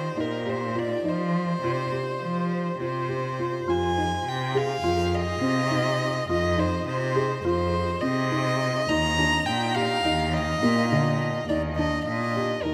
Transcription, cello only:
Already playing: D#3
0.19 A#2
1.05 F3
1.63 C3
2.21 F3
2.80 C3
3.68 F2
4.26 C3
4.83 F2
5.42 C3
6.30 F2
6.88 C3
7.45 F2
8.04 C3
8.91 D#2
9.48 A#2
10.06 D#2
10.63 A#2
11.49 D#2
12.08 A#2
12.66 D#2

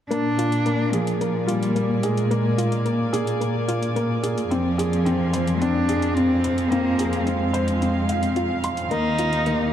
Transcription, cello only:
0.10 D4
0.92 F3
1.46 G3
2.02 G#3
4.50 F3
5.61 D4
6.15 C4
6.70 A#3
7.19 A#3
7.25 G#3
8.91 D#4

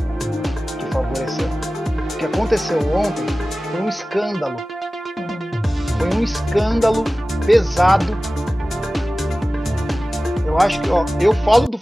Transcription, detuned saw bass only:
5.88 D2
6.35 D2
6.71 D2
6.82 D1
7.30 D2
7.77 D2
8.24 D2
8.60 D2
8.71 D1
9.18 D2
9.66 D2
10.13 D2
10.49 D2
10.60 D1
11.07 D2
11.55 D2

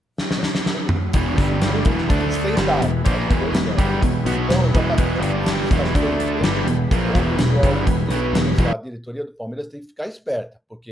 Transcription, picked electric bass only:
1.14 E1
1.38 G1
1.86 E1
2.10 D2
2.58 G1
2.82 E1
3.06 A#1
3.30 E1
3.54 E1
3.79 G1
4.02 E1
4.25 B1
4.50 E1
4.75 E1
4.98 E1
5.20 G1
5.71 E1
5.95 D2
6.41 G1
6.65 E1
6.92 A#1
7.16 E1
7.37 E1
7.63 G1
7.87 E1
8.09 B1
8.33 E1
8.58 E1

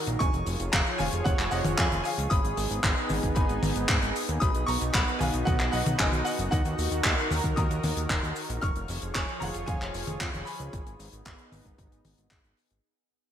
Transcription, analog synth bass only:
0.07 A#1
0.20 F1
0.34 F1
0.47 F1
0.60 F1
0.73 F1
0.99 F1
1.13 F1
1.26 F1
1.39 F1
1.52 F1
1.65 F1
1.78 F2
1.92 F1
2.18 C#2
2.31 G#1
2.44 G#1
2.57 G#1
2.71 G#1
2.84 G#1
3.10 G#1
3.23 G#1
3.36 G#1
3.50 G#1
3.63 G#1
3.76 G#1
3.89 G#2
4.02 G#1
4.29 D#2
4.42 B1
4.55 B1
4.68 B1
4.81 B1
4.94 B1
5.21 B1
5.34 B1
5.47 B1
5.60 B1
5.73 B1
5.86 B1
6.00 F#1
6.13 B1
6.39 F#1
6.52 D#2
6.65 D#2
6.78 D#2
6.91 D#2
7.05 D#2
7.31 D#2
7.44 D#2
7.57 D#2
7.70 D#2
7.84 D#2
7.97 D#2
8.10 D#1
8.23 D#2
8.49 A#1
8.63 F1
8.76 F1
8.89 F1
9.02 F1
9.15 F1
9.42 F1
9.55 F1
9.68 F1
9.81 F1
9.94 F1
10.07 F1
10.21 F2
10.33 F1
10.60 C#2
10.73 G#1
10.86 G#1
10.99 G#1
11.13 G#1
11.26 G#1
11.52 G#1
11.65 G#1
11.79 G#1
11.92 G#1
12.05 G#1
12.18 G#1
12.31 G#1
12.44 G#1
12.71 G#1

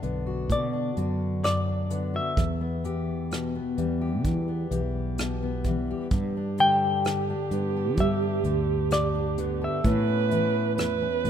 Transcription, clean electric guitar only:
Already playing: F#5
0.52 D5
1.44 D5
2.16 E5
6.60 G5
8.00 E5
8.93 D5
9.64 E5

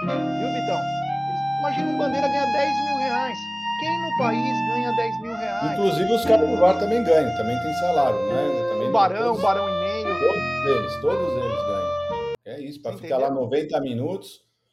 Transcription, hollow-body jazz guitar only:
0.02 F3
0.08 C4
0.13 D#4
1.76 F3 C4 D#4
4.18 G3 A#3
4.23 D#4
6.25 F3 C#4 D#4 A4
8.31 F4
10.05 F4

